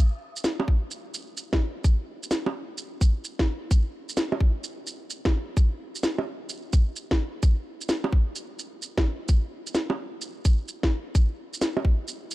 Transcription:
0.36 shaker medium
0.44 snare loud
0.44 shaker medium
0.60 low bongo medium
0.68 kick loud
0.91 shaker medium
1.14 shaker medium
1.37 shaker medium
1.53 kick medium
1.53 snare loud
1.53 low bongo soft
1.84 kick loud
1.84 shaker medium
2.23 shaker medium
2.31 snare loud
2.31 shaker medium
2.46 low bongo medium
2.78 shaker medium
3.01 kick loud
3.01 shaker medium
3.24 shaker medium
3.39 kick medium
3.39 snare loud
3.71 kick loud
3.71 shaker medium
4.09 shaker medium
4.17 snare loud
4.17 shaker medium
4.32 low bongo medium
4.40 kick loud
4.64 shaker medium
4.87 shaker medium
5.10 shaker medium
5.25 kick loud
5.25 snare loud
5.25 low bongo soft
5.57 kick loud
5.57 shaker medium
5.95 shaker medium
6.03 snare loud
6.03 shaker medium
6.18 low bongo medium
6.49 shaker medium
6.73 kick loud
6.73 shaker medium
6.96 shaker medium
7.11 kick medium
7.11 snare loud
7.43 kick loud
7.43 shaker medium
7.81 shaker medium
7.89 snare loud
7.89 shaker soft
8.04 low bongo medium
8.13 kick loud
8.36 shaker medium
8.59 shaker medium
8.82 shaker medium
8.97 kick loud
8.97 snare loud
8.97 low bongo soft
9.28 kick loud
9.28 shaker medium
9.67 shaker soft
9.75 snare loud
9.75 shaker soft
9.90 low bongo medium
10.21 shaker medium
10.45 kick loud
10.45 shaker medium
10.68 shaker medium
10.83 kick medium
10.83 snare loud
11.15 kick loud
11.15 shaker medium
11.54 shaker medium
11.62 snare medium
11.62 shaker medium
11.77 low bongo medium
11.85 kick loud
12.08 shaker medium
12.31 shaker medium

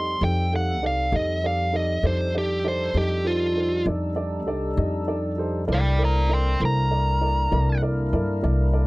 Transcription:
0.00 0.17 F2 medium
0.00 1.99 G3 medium
0.00 1.99 C4 medium
0.00 0.13 D#4 medium
0.00 1.99 D#4 medium
0.00 0.13 G4 soft
0.00 0.14 A4 soft
0.00 1.99 A4 medium
0.00 0.14 D#5 medium
0.00 0.22 C6 medium
0.21 0.81 F2 medium
0.21 0.44 D#4 soft
0.21 0.44 G4 soft
0.21 0.44 A4 soft
0.21 0.44 C5 medium
0.21 0.52 G5 medium
0.52 0.74 D#4 soft
0.52 0.75 G4 soft
0.52 0.75 A4 soft
0.52 0.75 F5 medium
0.52 0.83 F#5 medium
0.81 1.09 C2 medium
0.81 1.05 D#4 soft
0.81 1.05 G4 soft
0.81 1.05 A4 soft
0.81 1.05 D5 medium
0.86 1.13 F5 medium
1.11 1.99 F2 medium
1.11 1.34 D#4 soft
1.11 1.35 G4 soft
1.11 1.35 A4 soft
1.11 1.35 D#5 medium
1.16 1.43 D#5 medium
1.43 1.66 D#4 medium
1.43 1.66 G4 soft
1.43 1.66 A4 soft
1.43 1.66 D5 medium
1.43 1.74 F5 medium
1.73 1.96 D#4 soft
1.73 1.96 G4 soft
1.73 1.96 A4 soft
1.73 1.96 D5 medium
1.73 2.04 D#5 medium
2.03 2.90 F2 medium
2.03 5.65 G3 medium
2.03 5.65 D4 medium
2.03 5.65 D#4 medium
2.03 2.26 D#4 medium
2.03 2.26 G4 medium
2.03 5.65 A4 medium
2.03 2.26 A4 medium
2.03 2.34 C5 medium
2.03 2.27 D5 medium
2.34 2.56 D#4 medium
2.34 2.57 G4 soft
2.34 2.57 A4 soft
2.34 2.57 D5 medium
2.38 2.65 G4 medium
2.64 2.87 D#4 medium
2.64 2.87 G4 medium
2.64 2.87 A4 medium
2.64 2.87 D5 medium
2.68 2.96 C5 medium
2.94 3.82 F2 medium
2.94 3.17 D#4 soft
2.94 3.17 G4 soft
2.94 3.25 G4 medium
2.94 3.18 A4 soft
2.94 3.18 D#5 medium
3.24 3.47 D#4 soft
3.24 3.85 F4 medium
3.24 3.47 G4 soft
3.24 3.48 A4 soft
3.24 3.48 C5 medium
3.55 3.78 D#4 medium
3.55 3.78 G4 soft
3.55 3.79 A4 soft
3.55 3.78 C5 medium
3.86 4.47 F2 medium
3.86 4.09 D#4 medium
3.86 4.09 G4 soft
3.86 4.09 A4 soft
3.86 4.09 D5 medium
4.15 4.39 D#4 medium
4.15 4.39 G4 medium
4.15 4.39 A4 medium
4.15 4.39 D5 medium
4.47 4.75 C2 medium
4.47 4.70 D#4 medium
4.47 4.69 G4 medium
4.47 4.69 A4 medium
4.47 4.70 D5 medium
4.77 5.65 F2 medium
4.77 5.00 D#4 medium
4.77 5.00 G4 medium
4.77 5.00 A4 medium
4.77 5.00 D#5 medium
5.07 5.30 D#4 medium
5.07 5.30 G4 medium
5.07 5.31 A4 medium
5.07 5.31 D5 medium
5.38 5.61 D#4 medium
5.38 5.61 G4 medium
5.38 5.61 A4 medium
5.38 5.62 C5 medium
5.67 6.56 C2 medium
5.67 8.87 A#3 medium
5.67 8.87 D4 medium
5.67 5.91 E4 medium
5.67 8.87 E4 medium
5.67 5.91 A4 medium
5.67 8.87 A#4 medium
5.67 5.91 A#4 medium
5.67 5.91 D5 medium
5.73 6.01 D5 medium
5.73 6.01 G5 medium
5.97 6.21 E4 medium
5.97 6.21 A4 soft
5.97 6.21 A#4 soft
5.97 6.22 C5 medium
6.04 6.30 D5 medium
6.04 6.32 A#5 medium
6.29 6.52 E4 medium
6.29 6.52 A4 medium
6.29 6.52 A#4 medium
6.29 6.53 D5 medium
6.34 6.60 G5 medium
6.34 6.61 C6 medium
6.60 7.48 C2 medium
6.60 6.83 E4 soft
6.60 6.83 A4 soft
6.60 6.84 A#4 soft
6.60 6.84 C5 medium
6.65 7.81 A#5 medium
6.91 7.13 E4 soft
6.91 7.14 A4 soft
6.91 7.14 A#4 soft
6.91 7.14 D5 medium
7.20 7.44 E4 medium
7.20 7.44 A4 soft
7.20 7.44 A#4 soft
7.20 7.44 D5 medium
7.51 8.14 C2 medium
7.51 7.74 E4 medium
7.51 7.74 A4 medium
7.51 7.74 A#4 medium
7.51 7.75 D5 medium
7.82 8.05 E4 medium
7.82 8.05 A4 medium
7.82 8.05 A#4 medium
7.82 8.05 D5 medium
8.12 8.41 G2 medium
8.12 8.35 E4 medium
8.12 8.36 A4 medium
8.12 8.36 A#4 medium
8.12 8.36 D5 medium
8.42 8.87 C2 loud
8.42 8.65 E4 medium
8.42 8.66 A4 medium
8.42 8.66 A#4 medium
8.42 8.66 D5 medium
8.72 8.87 E4 medium
8.72 8.87 A4 medium
8.72 8.87 A#4 medium
8.72 8.87 D5 medium

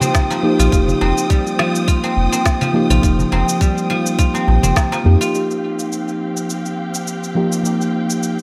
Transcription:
0.00 0.29 F3 medium
0.00 0.43 F3 medium
0.00 1.29 G3 medium
0.00 0.43 A#3 medium
0.00 1.01 C4 medium
0.00 0.44 D#4 medium
0.00 0.59 F4 loud
0.00 5.30 F4 medium
0.00 0.45 G4 loud
0.00 5.30 C5 medium
0.00 5.30 G5 medium
0.00 5.33 D#6 medium
0.00 darbuka dum medium
0.00 cabasa medium
0.14 kick loud
0.14 snare medium
0.14 darbuka tek medium
0.14 cabasa medium
0.30 1.58 F3 medium
0.30 darbuka tek medium
0.30 cabasa soft
0.43 0.69 F3 medium
0.43 0.69 A#3 medium
0.43 0.69 D#4 medium
0.43 0.70 G4 loud
0.59 0.69 A#1 loud
0.59 0.72 F4 loud
0.59 cabasa medium
0.70 0.94 F1 medium
0.70 2.70 F3 medium
0.70 2.71 A#3 medium
0.70 2.72 D#4 medium
0.70 1.88 F4 medium
0.70 2.72 G4 medium
0.70 kick loud
0.70 cabasa medium
0.88 darbuka dum medium
0.88 cabasa soft
1.01 1.12 F1 medium
1.01 2.03 C4 medium
1.01 darbuka tek medium
1.18 cabasa medium
1.30 3.60 G3 medium
1.30 kick loud
1.30 cabasa soft
1.47 cabasa soft
1.59 2.60 F3 medium
1.59 snare medium
1.75 cabasa medium
1.88 2.90 F4 medium
1.88 kick medium
1.88 cabasa soft
2.04 2.32 C4 medium
2.04 darbuka ka medium
2.04 cabasa soft
2.17 2.28 F1 loud
2.32 3.32 C4 medium
2.32 darbuka ka medium
2.32 cabasa medium
2.46 kick loud
2.46 snare medium
2.46 cabasa medium
2.61 3.89 F3 medium
2.61 darbuka dum medium
2.61 cabasa soft
2.73 3.00 F3 medium
2.73 3.00 A#3 medium
2.73 3.00 D#4 medium
2.73 3.01 G4 loud
2.73 darbuka tek soft
2.90 2.99 A#1 loud
2.90 3.03 F4 loud
2.90 darbuka ka medium
2.90 darbuka dum medium
2.90 cabasa medium
3.01 3.24 F1 loud
3.01 5.01 F3 medium
3.01 5.02 A#3 medium
3.01 5.02 D#4 medium
3.01 4.18 F4 medium
3.01 5.03 G4 medium
3.01 kick medium
3.01 cabasa medium
3.19 darbuka ka soft
3.19 darbuka dum medium
3.19 cabasa soft
3.32 3.43 F1 medium
3.32 4.34 C4 medium
3.32 darbuka tek medium
3.49 cabasa medium
3.61 5.39 G3 medium
3.61 kick loud
3.61 cabasa soft
3.78 cabasa soft
3.90 4.91 F3 medium
4.06 cabasa medium
4.19 5.20 F4 loud
4.19 kick medium
4.19 cabasa medium
4.34 4.63 C4 medium
4.34 darbuka ka medium
4.34 cabasa soft
4.48 4.59 A#1 medium
4.48 darbuka ka medium
4.48 darbuka tek medium
4.63 4.73 F1 medium
4.63 7.63 C4 medium
4.63 darbuka dum medium
4.63 cabasa medium
4.76 kick loud
4.76 snare medium
4.76 darbuka tek medium
4.76 cabasa medium
4.92 5.39 F3 medium
4.92 darbuka tek medium
4.92 cabasa soft
5.04 5.16 F2 loud
5.04 5.30 F3 medium
5.04 5.31 A#3 medium
5.04 5.31 D#4 medium
5.04 5.31 G4 loud
5.21 7.73 F4 loud
5.21 cabasa medium
5.32 7.32 F3 medium
5.32 7.32 A#3 medium
5.32 8.42 C4 medium
5.32 7.33 D#4 medium
5.32 8.42 G4 medium
5.32 8.42 F5 medium
5.32 8.42 G5 medium
5.32 cabasa soft
5.36 7.34 G4 medium
5.51 cabasa soft
5.79 cabasa medium
5.92 cabasa soft
6.08 cabasa soft
6.37 cabasa medium
6.50 cabasa soft
6.66 cabasa soft
6.94 cabasa medium
7.07 cabasa soft
7.24 cabasa soft
7.35 7.61 F3 medium
7.35 7.61 A#3 medium
7.35 7.62 D#4 medium
7.35 7.62 G4 medium
7.52 cabasa medium
7.63 8.42 F3 medium
7.63 8.42 A#3 medium
7.63 8.42 D#4 medium
7.63 cabasa soft
7.67 8.42 G4 medium
7.81 cabasa soft
8.10 cabasa medium
8.23 cabasa soft
8.39 cabasa soft

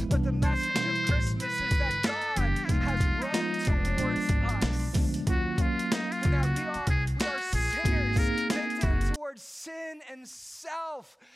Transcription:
0.09 0.51 C2 medium
0.09 0.68 E3 medium
0.09 0.69 G3 medium
0.09 0.69 B3 medium
0.09 0.70 D4 medium
0.09 kick medium
0.09 closed hi-hat medium
0.42 1.37 C5 loud
0.42 kick medium
0.42 closed hi-hat medium
0.63 closed hi-hat medium
0.74 1.92 B2 medium
0.74 1.91 E3 medium
0.74 1.91 G3 medium
0.74 0.84 D4 medium
0.74 snare loud
0.74 closed hi-hat medium
0.84 1.96 E4 medium
0.96 closed hi-hat soft
1.07 1.34 A1 loud
1.07 kick medium
1.07 closed hi-hat medium
1.27 closed hi-hat medium
1.40 2.08 B4 loud
1.40 closed hi-hat medium
1.58 muted upright bass stroke soft
1.58 closed hi-hat soft
1.71 1.97 G1 medium
1.71 kick medium
1.71 closed hi-hat medium
1.91 closed hi-hat soft
2.03 2.39 A4 loud
2.03 snare loud
2.03 closed hi-hat medium
2.21 closed hi-hat soft
2.36 2.51 F#1 medium
2.36 2.65 E3 medium
2.36 2.66 G3 medium
2.36 2.66 B3 medium
2.36 2.67 D4 medium
2.36 2.66 G4 medium
2.36 closed hi-hat medium
2.56 closed hi-hat medium
2.65 3.26 F3 medium
2.65 3.27 G#3 medium
2.65 2.73 E4 medium
2.69 3.09 F1 medium
2.69 3.27 B3 medium
2.69 3.28 D#4 medium
2.69 3.24 F4 medium
2.69 kick medium
2.69 closed hi-hat medium
2.88 closed hi-hat soft
3.00 kick medium
3.00 closed hi-hat medium
3.22 3.70 D#4 medium
3.22 closed hi-hat soft
3.32 3.95 F3 medium
3.32 3.97 G#3 medium
3.32 3.98 B3 medium
3.32 3.99 F4 medium
3.32 snare medium
3.32 closed hi-hat medium
3.54 closed hi-hat soft
3.65 3.92 F1 medium
3.65 4.96 D4 medium
3.65 kick medium
3.65 closed hi-hat medium
3.85 closed hi-hat medium
3.97 4.13 A#1 medium
3.97 4.84 F3 medium
3.97 4.85 G#3 medium
3.97 4.86 B3 medium
3.97 4.86 D4 medium
3.97 closed hi-hat medium
4.16 muted upright bass stroke soft
4.16 closed hi-hat soft
4.29 4.55 G#1 medium
4.29 kick medium
4.29 closed hi-hat medium
4.49 closed hi-hat soft
4.62 4.87 B1 medium
4.62 snare loud
4.62 closed hi-hat medium
4.80 closed hi-hat soft
4.93 5.20 D2 medium
4.93 5.23 F3 medium
4.93 5.24 G#3 medium
4.93 5.24 B3 medium
4.93 5.25 D4 medium
4.93 kick medium
4.93 snare soft
4.93 closed hi-hat medium
5.14 closed hi-hat medium
5.26 5.67 D#2 loud
5.26 5.55 F#3 medium
5.26 5.56 A#3 medium
5.26 5.57 C#4 medium
5.26 5.57 F4 medium
5.26 5.63 F#4 medium
5.26 kick medium
5.26 closed hi-hat medium
5.57 6.74 F#3 medium
5.57 6.75 A#3 medium
5.57 6.76 C#4 medium
5.57 6.76 F5 medium
5.57 kick medium
5.57 closed hi-hat medium
5.61 5.94 F4 medium
5.79 closed hi-hat soft
5.92 6.13 D#4 medium
5.92 snare loud
5.92 closed hi-hat medium
6.12 6.45 F4 medium
6.12 closed hi-hat soft
6.23 6.50 C#2 medium
6.23 kick medium
6.23 closed hi-hat medium
6.43 6.89 F#4 medium
6.43 closed hi-hat medium
6.56 closed hi-hat medium
6.74 muted upright bass stroke soft
6.74 closed hi-hat soft
6.87 7.13 C2 medium
6.87 7.04 G#4 medium
6.87 kick medium
6.87 closed hi-hat medium
7.07 closed hi-hat soft
7.20 7.51 F#4 loud
7.20 snare loud
7.20 closed hi-hat medium
7.38 closed hi-hat soft
7.53 7.67 A#1 medium
7.53 8.20 G#4 loud
7.53 closed hi-hat medium
7.73 closed hi-hat medium
7.83 8.25 G#1 loud
7.83 8.13 A#3 medium
7.83 8.14 C4 medium
7.83 8.14 D#4 medium
7.83 8.15 F#4 medium
7.83 kick medium
7.83 closed hi-hat medium
8.15 9.16 A#3 medium
8.15 9.16 C4 medium
8.15 9.16 D#4 medium
8.15 9.16 G#4 medium
8.15 8.50 A#4 loud
8.15 kick medium
8.15 closed hi-hat medium
8.38 closed hi-hat soft
8.50 8.85 G#4 medium
8.50 snare loud
8.50 closed hi-hat medium
8.70 closed hi-hat soft
8.81 9.08 F#1 medium
8.81 9.15 F#4 medium
8.81 kick medium
8.81 closed hi-hat medium
9.01 closed hi-hat medium

